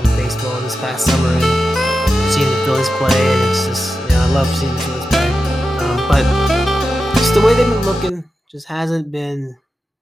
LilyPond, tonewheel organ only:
\new Staff \with { instrumentName = "Tonewheel organ" } { \time 12/8 \key a \mixolydian \tempo 4. = 59 <a cis' g' a'>1. | <b cis' g' a'>1. | }